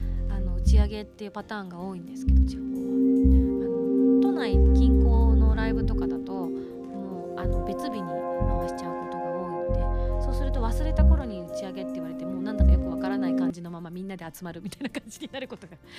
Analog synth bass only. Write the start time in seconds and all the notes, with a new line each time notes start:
Already playing: F1
0.66 C2
2.27 C2
3.24 C2
4.53 C2
5.50 G1
5.82 F1
7.43 F1
8.40 F1
9.69 F1
10.98 C2
12.59 C2